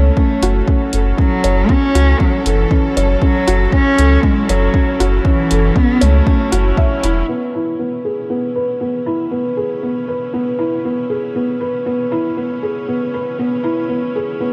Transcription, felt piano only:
0.00 0.17 C#4 medium
0.00 0.93 A4 medium
0.00 0.16 C#5 medium
0.17 0.41 C#4 medium
0.43 0.57 F#4 medium
0.68 0.92 C#4 medium
0.93 1.17 A4 medium
1.17 1.42 C#4 medium
1.44 1.68 C#5 medium
1.69 1.94 C#4 medium
1.95 2.10 F#4 medium
2.20 2.44 C#4 medium
2.46 2.70 A4 medium
2.71 2.95 C#4 medium
2.97 3.21 C#5 medium
3.22 3.46 C#4 medium
3.47 3.62 F#4 loud
3.72 3.97 C#4 medium
3.98 4.23 A4 medium
4.24 4.48 C#4 medium
4.49 4.74 C#5 medium
4.75 4.99 C#4 medium
5.00 5.15 F#4 loud
5.26 5.50 C#4 medium
5.51 5.75 A4 medium
5.76 6.01 C#4 medium
6.01 6.26 C#5 medium
6.27 6.51 C#4 medium
6.52 6.77 F#4 loud
6.77 7.02 E5 medium
7.03 7.28 E4 loud
7.29 7.53 B3 medium
7.55 7.69 E4 medium
7.79 8.04 B3 medium
8.05 8.29 G#4 medium
8.30 8.54 B3 medium
8.55 8.80 B4 medium
8.81 9.05 B3 medium
9.06 9.21 E4 medium
9.31 9.56 B3 medium
9.57 9.82 G#4 medium
9.83 10.07 B3 medium
10.08 10.33 B4 medium
10.34 10.58 B3 medium
10.59 10.74 E4 medium
10.85 11.09 B3 medium
11.10 11.34 G#4 medium
11.36 11.60 B3 medium
11.61 11.85 B4 medium
11.86 12.10 B3 medium
12.12 12.26 E4 medium
12.37 12.62 B3 medium
12.63 12.87 G#4 medium
12.88 13.12 B3 medium
13.14 13.38 B4 medium
13.39 13.63 B3 medium
13.64 13.79 E4 medium
13.89 14.14 B3 medium
14.16 14.40 G#4 medium
14.41 14.52 B3 medium

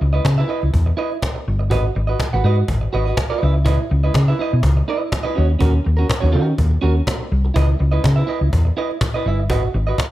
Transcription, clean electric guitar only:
0.01 muted clean electric guitar stroke soft
0.13 0.24 E4 soft
0.13 0.24 B4 medium
0.13 0.25 D#5 medium
0.25 muted clean electric guitar stroke soft
0.38 0.47 E4 soft
0.38 0.48 B4 medium
0.38 0.49 E5 medium
0.48 0.68 E4 medium
0.48 0.62 B4 medium
0.48 0.60 D#5 medium
0.62 muted clean electric guitar stroke soft
0.86 muted clean electric guitar stroke soft
0.97 1.17 E4 medium
0.97 1.11 B4 medium
0.97 1.10 D#5 medium
1.11 muted clean electric guitar stroke soft
1.22 muted clean electric guitar stroke soft
1.35 muted clean electric guitar stroke soft
1.59 muted clean electric guitar stroke soft
1.70 1.90 F#4 medium
1.70 1.84 B4 medium
1.70 1.83 D#5 medium
1.84 muted clean electric guitar stroke soft
1.95 muted clean electric guitar stroke soft
2.07 2.18 F#4 soft
2.07 2.19 B4 medium
2.07 2.19 D#5 medium
2.19 muted clean electric guitar stroke soft
2.33 2.43 F#4 soft
2.33 2.44 B4 medium
2.33 2.45 F#5 medium
2.44 2.63 F#4 medium
2.44 2.58 B4 medium
2.44 2.57 D#5 medium
2.58 muted clean electric guitar stroke soft
2.70 muted clean electric guitar stroke soft
2.81 muted clean electric guitar stroke soft
2.93 3.07 F#4 medium
2.93 3.06 B4 medium
2.93 3.04 D#5 medium
3.05 3.16 F#4 medium
3.05 3.17 B4 medium
3.05 3.17 D#5 medium
3.17 muted clean electric guitar stroke soft
3.30 3.41 F#4 medium
3.30 3.42 B4 medium
3.30 3.43 D#5 medium
3.42 3.57 E4 soft
3.42 3.54 B4 medium
3.42 3.54 E5 medium
3.54 muted clean electric guitar stroke soft
3.65 3.84 E4 medium
3.65 3.78 B4 medium
3.65 3.76 D#5 medium
3.78 muted clean electric guitar stroke soft
3.90 muted clean electric guitar stroke soft
4.04 4.14 E4 soft
4.04 4.15 B4 soft
4.04 4.15 D#5 soft
4.15 muted clean electric guitar stroke soft
4.28 4.38 E4 soft
4.28 4.39 B4 soft
4.28 4.41 E5 medium
4.39 4.58 E4 medium
4.39 4.52 B4 medium
4.39 4.52 D#5 loud
4.53 muted clean electric guitar stroke soft
4.77 muted clean electric guitar stroke soft
4.88 5.08 E4 medium
4.88 5.01 B4 medium
4.88 5.00 D#5 medium
5.01 muted clean electric guitar stroke soft
5.12 muted clean electric guitar stroke soft
5.23 5.36 E4 medium
5.23 5.37 B4 medium
5.23 5.43 D#5 medium
5.35 5.51 C#4 medium
5.35 5.49 F#4 medium
5.35 5.48 C#5 medium
5.48 muted clean electric guitar stroke soft
5.59 5.79 C#4 medium
5.59 5.74 F#4 medium
5.59 5.72 A#4 medium
5.74 muted clean electric guitar stroke soft
5.85 muted clean electric guitar stroke soft
5.97 6.07 C#4 medium
5.97 6.08 F#4 medium
5.97 6.08 A#4 medium
6.08 muted clean electric guitar stroke soft
6.20 6.31 C#4 soft
6.20 6.31 F#4 soft
6.20 6.33 C#5 medium
6.32 6.53 C#4 medium
6.32 6.47 F#4 medium
6.32 6.45 A#4 medium
6.47 muted clean electric guitar stroke soft
6.70 muted clean electric guitar stroke soft
6.81 7.01 C#4 medium
6.81 6.96 F#4 medium
6.81 6.94 A#4 medium
6.95 muted clean electric guitar stroke soft
7.07 muted clean electric guitar stroke soft
7.20 muted clean electric guitar stroke soft
7.45 muted clean electric guitar stroke soft
7.54 7.74 E4 medium
7.54 7.67 B4 medium
7.54 7.66 D#5 medium
7.67 muted clean electric guitar stroke soft
7.79 muted clean electric guitar stroke soft
7.92 8.02 E4 medium
7.92 8.02 B4 medium
7.92 8.03 D#5 medium
8.03 muted clean electric guitar stroke soft
8.16 8.26 E4 soft
8.16 8.27 B4 soft
8.16 8.29 E5 medium
8.27 8.47 E4 medium
8.27 8.40 B4 medium
8.27 8.39 D#5 medium
8.40 muted clean electric guitar stroke soft
8.65 muted clean electric guitar stroke soft
8.77 8.96 E4 medium
8.77 8.90 B4 medium
8.77 8.88 D#5 medium
8.90 muted clean electric guitar stroke soft
9.02 muted clean electric guitar stroke soft
9.14 9.25 E4 medium
9.14 9.26 B4 medium
9.14 9.27 D#5 medium
9.26 9.41 E4 medium
9.26 9.40 B4 medium
9.26 9.39 E5 medium
9.40 muted clean electric guitar stroke medium
9.50 9.69 F#4 medium
9.50 9.63 B4 medium
9.50 9.62 D#5 medium
9.63 muted clean electric guitar stroke soft
9.75 muted clean electric guitar stroke soft
9.87 9.96 F#4 soft
9.87 9.97 B4 medium
9.87 9.98 D#5 medium
9.98 muted clean electric guitar stroke soft

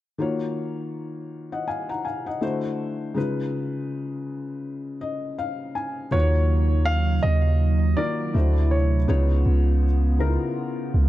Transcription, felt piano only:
0.18 2.37 D#3 medium
0.18 2.38 A#3 medium
0.18 2.38 F4 medium
0.18 2.39 F#4 medium
0.18 2.39 C#5 medium
1.52 1.67 D#5 soft
1.52 1.67 F#5 medium
1.68 1.88 F5 medium
1.68 1.88 G#5 medium
1.89 2.04 F#5 medium
1.89 2.04 A#5 medium
2.05 2.26 F5 medium
2.05 2.25 G#5 medium
2.26 2.62 D#5 medium
2.26 2.62 F#5 medium
2.41 3.16 D3 medium
2.41 3.16 A3 medium
2.41 3.16 E4 medium
2.41 3.16 F#4 medium
2.41 3.16 C5 medium
3.14 6.08 C#3 medium
3.14 6.08 G#3 medium
3.14 6.08 D#4 medium
3.14 6.09 F4 medium
3.14 6.09 B4 medium
5.01 5.36 D#5 medium
5.38 5.73 F5 medium
5.75 6.10 G#5 medium
6.11 7.15 D#3 medium
6.11 7.15 A#3 medium
6.11 7.15 F4 medium
6.11 7.15 F#4 medium
6.11 6.20 B4 medium
6.19 7.19 C#5 loud
7.97 8.34 D#3 medium
7.97 8.34 A#3 medium
7.97 8.35 F4 medium
7.97 8.33 F#4 medium
7.97 8.35 A#4 medium
8.34 8.96 D3 medium
8.34 8.96 A3 medium
8.34 8.96 E4 medium
8.34 8.96 F#4 medium
8.34 8.97 C5 medium
9.08 9.85 C#3 medium
9.08 9.85 B3 medium
9.08 9.85 D#4 medium
9.08 9.85 F4 medium
9.08 9.85 C#5 loud
10.19 11.08 C#3 medium
10.19 11.08 B3 medium
10.19 11.08 D#4 medium
10.19 10.27 E4 medium
10.19 11.08 A#4 medium
10.26 11.08 F4 medium

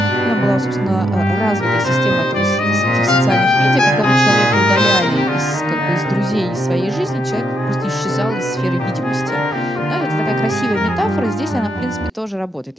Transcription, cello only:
0.00 0.10 G#2 medium
0.11 0.35 B2 medium
0.36 0.61 C3 medium
0.61 0.88 B2 medium
0.87 1.13 G#2 medium
1.11 1.36 G2 medium
1.36 1.60 G#2 medium
1.61 1.84 A#2 medium
1.85 1.93 C3 medium
2.10 2.18 A#2 medium
2.35 2.58 G2 medium
2.58 2.82 G#2 medium
2.83 3.09 A#2 medium
3.07 3.30 C3 medium
3.31 3.39 A#2 medium
3.56 3.79 C3 medium
3.80 4.03 D3 medium
4.04 4.12 C3 medium
4.28 4.54 A#2 medium
4.53 4.77 G#2 medium
4.78 5.02 A#2 medium
5.03 5.27 C3 medium
5.28 5.55 D3 medium
5.54 5.79 D#3 medium
5.79 6.04 D3 medium
6.05 6.13 C3 medium
6.31 6.58 A#2 medium
6.57 6.82 C3 medium
6.83 7.07 D3 medium
7.08 7.16 C3 medium
7.33 7.57 A#2 soft
7.58 7.82 C3 soft
7.83 8.06 D3 medium
8.07 8.31 C3 soft
8.32 8.57 B2 medium
8.56 8.80 C3 medium
8.81 9.04 A#2 medium
9.04 9.28 C3 medium
9.29 9.53 D3 medium
9.54 9.62 C3 medium
9.78 10.01 D3 medium
10.02 10.28 D#3 medium
10.26 10.50 C3 medium
10.51 10.59 G#2 medium
10.76 11.00 F2 medium
11.00 11.24 G2 medium
11.25 11.33 G#2 soft
11.50 11.58 G2 medium
11.75 11.83 F2 soft
12.01 12.10 D#2 soft

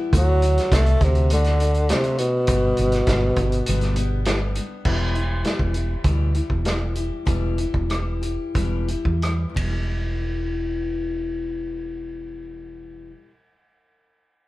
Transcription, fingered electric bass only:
0.13 0.57 D2 loud
0.72 0.94 C2 loud
1.01 1.91 D2 loud
2.49 2.71 G1 medium
2.79 3.01 G1 loud
3.07 3.30 G1 loud
3.37 3.60 G1 medium
3.69 4.58 G1 loud
4.85 5.42 E1 medium
5.60 5.94 E1 medium
6.04 6.39 D2 medium
6.50 7.09 E1 medium
7.27 7.64 E1 medium
7.74 8.36 E1 medium
8.55 8.93 E1 medium
9.05 9.45 E2 medium
9.56 13.11 E1 medium

